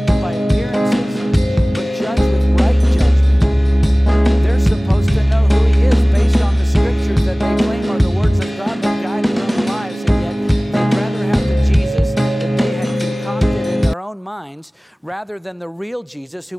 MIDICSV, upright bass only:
0, 0, Header, 1, 2, 480
1, 0, Start_track
1, 0, Key_signature, 4, "minor"
1, 0, Tempo, 833333
1, 50, Time_signature, 4, 2, 24, 8
1, 8026, End_track
2, 0, Start_track
2, 0, Title_t, "Upright bass"
2, 0, Program_c, 0, 32
2, 771, Note_on_c, 0, 42, 85
2, 985, Note_off_c, 0, 42, 0
2, 1250, Note_on_c, 0, 37, 83
2, 1710, Note_off_c, 0, 37, 0
2, 1730, Note_on_c, 0, 37, 87
2, 1945, Note_off_c, 0, 37, 0
2, 1968, Note_on_c, 0, 37, 81
2, 2669, Note_off_c, 0, 37, 0
2, 2686, Note_on_c, 0, 42, 86
2, 2903, Note_off_c, 0, 42, 0
2, 2930, Note_on_c, 0, 37, 86
2, 4480, Note_off_c, 0, 37, 0
2, 4606, Note_on_c, 0, 42, 85
2, 4823, Note_off_c, 0, 42, 0
2, 6530, Note_on_c, 0, 37, 90
2, 6745, Note_off_c, 0, 37, 0
2, 8026, End_track
0, 0, End_of_file